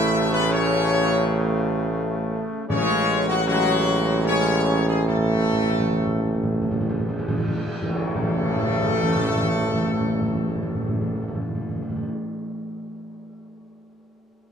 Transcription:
Already playing: tuba A1, trombone section C#3 A3, french horn section E4, trumpet section E5
0.32 french horn section B3, trumpet section B4
0.49 french horn section C#4, trumpet section C#5
2.68 tuba A1, timpani A2, trombone section C#3 G#3, french horn section C#4, trumpet section C#5
3.27 french horn section F#3, trumpet section F#4
3.45 trombone section C#3 G#3, french horn section F#3, trumpet section F#4
4.24 trombone section C#3 G#3, french horn section C#4, trumpet section C#5
4.84 french horn section G#3, trumpet section G#4
5.06 timpani A2, trombone section C#3 A3, french horn section A3, trumpet section A4
5.18 timpani A2
5.26 timpani A2
5.35 timpani A2
5.44 timpani A2
5.53 timpani A2
5.62 timpani A2
5.71 timpani A2
5.79 timpani A2
5.89 timpani A2
5.98 timpani A2
6.06 timpani A2
6.15 timpani A2
6.24 timpani A2
6.34 timpani A2
6.43 timpani A2
6.52 timpani A2
6.62 timpani A2
6.71 timpani A2
6.80 timpani A2
6.89 timpani A2
6.99 timpani A2
7.09 timpani A2
7.19 timpani A2
7.28 timpani A2
7.38 timpani A2
7.48 timpani A2
7.58 timpani A2
7.67 timpani A2
7.81 tuba A1, timpani A2, trombone section C#3 A3, french horn section A3, trumpet section A4, tam-tam
7.89 timpani A2
7.96 timpani A2
8.02 timpani A2
8.09 timpani A2
8.15 timpani A2
8.22 timpani A2
8.29 timpani A2
8.36 timpani A2
8.42 timpani A2
8.49 timpani A2
8.56 timpani A2
8.62 timpani A2
8.68 timpani A2
8.75 timpani A2
8.82 timpani A2
8.89 timpani A2
8.96 timpani A2
9.02 timpani A2
9.09 timpani A2
9.16 timpani A2
9.23 timpani A2
9.29 timpani A2
9.36 timpani A2
9.42 timpani A2
9.49 timpani A2
9.55 timpani A2
9.61 timpani A2
9.67 timpani A2
9.73 timpani A2
9.80 timpani A2
9.87 timpani A2
9.93 timpani A2
10.00 timpani A2
10.07 timpani A2
10.14 timpani A2
10.21 timpani A2
10.28 timpani A2
10.35 timpani A2
10.42 timpani A2
10.49 timpani A2
10.56 timpani A2
10.62 timpani A2
10.69 timpani A2
10.75 timpani A2
10.82 timpani A2
10.89 timpani A2
10.95 timpani A2
11.01 timpani A2
11.08 timpani A2
11.15 timpani A2
11.22 timpani A2
11.28 timpani A2
11.35 timpani A2
11.41 timpani A2
11.48 timpani A2
11.55 timpani A2
11.62 timpani A2
11.69 timpani A2
11.76 timpani A2
11.82 timpani A2
11.89 timpani A2
11.96 timpani A2
12.03 timpani A2

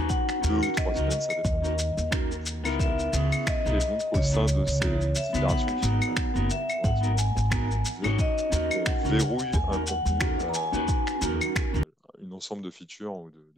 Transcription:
Already playing: clean electric guitar C#4 D#4 F#4 B4
0.09 vibraphone F#5, kick, shaker
0.29 finger snap, shaker
0.41 upright bass D#2, clean electric guitar C#4 D#4 F#4 A#4, shaker
0.63 claves, shaker
0.77 vibraphone D#5, finger snap, kick, shaker
0.94 upright bass C#2, clean electric guitar C#4 D#4 F#4 A#4, shaker
1.11 shaker
1.30 claves, shaker
1.44 upright bass D#2, kick, shaker
1.62 clean electric guitar C#4 D#4 F#4 A#4, shaker
1.79 shaker
1.97 upright bass D#2, shaker
2.11 clean electric guitar C#4 D#4 F#4 A#4, finger snap, kick, shaker
2.31 shaker
2.46 shaker
2.64 upright bass C#2, clean electric guitar B3 D#4 E4 A#4, claves, shaker
2.79 vibraphone E5, kick, shaker
2.99 shaker
3.12 upright bass C#2, clean electric guitar B3 C#4 E4 G#4, shaker
3.32 claves, shaker
3.47 vibraphone D#5, finger snap, kick, shaker
3.65 upright bass B1, clean electric guitar B3 D#4 E4 G#4, shaker
3.81 shaker
4.00 shaker
4.14 upright bass C#2, vibraphone C#5, kick, shaker
4.32 clean electric guitar B3 D#4 E4 G#4, shaker
4.48 shaker
4.67 upright bass C#2, shaker
4.80 clean electric guitar B3 D#4 E4 G#4, finger snap, kick, shaker
5.01 shaker
5.15 vibraphone E5, shaker
5.33 upright bass C#2, clean electric guitar B3 D#4 F#4 B4, shaker
5.49 vibraphone F#5, kick, shaker
5.68 finger snap, shaker
5.81 upright bass G#1, clean electric guitar B3 D#4 F#4 A#4, shaker
6.02 claves, shaker
6.17 finger snap, kick, shaker
6.34 upright bass F#1, clean electric guitar B3 D#4 F#4 A#4, shaker
6.50 vibraphone E5, shaker
6.70 claves, shaker
6.84 upright bass G#1, vibraphone F#5, kick, shaker
7.01 clean electric guitar B3 D#4 F#4 A#4, shaker
7.18 vibraphone G#5, shaker
7.36 upright bass G#1, shaker
7.50 clean electric guitar B3 D#4 F#4 A#4, finger snap, kick, shaker
7.71 shaker
7.85 shaker
8.02 upright bass G#1, clean electric guitar C#4 D#4 F#4 C#5, claves, shaker
8.19 vibraphone D#5, kick, shaker
8.38 shaker
8.50 upright bass D#2, clean electric guitar C#4 D#4 F#4 A#4, shaker
8.71 claves, shaker
8.86 vibraphone F#5, finger snap, kick, shaker
9.03 upright bass C#2, clean electric guitar C#4 D#4 F#4 A#4, shaker
9.20 shaker
9.39 shaker
9.53 upright bass D#2, vibraphone G#5, kick, shaker
9.71 clean electric guitar C#4 D#4 F#4 A#4, shaker
9.87 vibraphone F#5, shaker
10.05 upright bass D#2, shaker
10.19 clean electric guitar C#4 D#4 F#4 A#4, finger snap, kick, shaker
10.40 shaker
10.49 vibraphone A#5
10.54 vibraphone G#5, shaker
10.72 upright bass D#2, clean electric guitar C#4 D#4 F#4 B4, shaker
10.88 kick, shaker
11.07 finger snap, shaker
11.21 upright bass D#2, clean electric guitar C#4 D#4 F#4 A#4, shaker
11.41 claves, shaker
11.56 finger snap, kick, shaker
11.73 upright bass C#2, clean electric guitar C#4 D#4 F#4 A#4, shaker

